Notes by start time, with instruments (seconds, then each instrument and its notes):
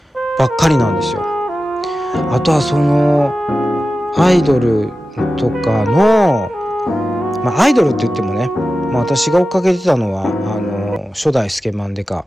0.15 flugelhorn C5
0.49 flugelhorn A#4
0.79 upright piano D#2 F#3 A#3 C4 F4
1.16 flugelhorn G#4
1.48 flugelhorn F4
1.82 flugelhorn F#4
2.14 upright piano D#2 F3 A#3 C4 F5
2.20 upright piano F#3
2.50 flugelhorn F4
3.17 flugelhorn G#4
3.48 upright piano A#2 G#3 C4 C#4 D#4 F4
4.16 upright piano D#2 G#3 B3 C#4 F#4
5.18 upright piano D#2 G3 B3 C#4 F#4
5.53 flugelhorn B4
5.87 flugelhorn A#4
6.48 flugelhorn A#4
6.54 flugelhorn G#4
6.86 upright piano G#2 F#3 A#3 B3 D#4, flugelhorn F4
7.22 flugelhorn F#4
7.87 upright piano G#2 F#3 A#3 B3 D#4, flugelhorn F#4
8.55 upright piano D#2 F#3 A#3 C#4 F4, flugelhorn A#4
10.24 upright piano G#2 F#3 B3 C4 E4
10.92 flugelhorn B4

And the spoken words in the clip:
ばっかりなんですよ。あとはそのアイドルとかのまあアイドルって言ってもね、まあ、私が追っかけてたのはあの初代スケマンデカ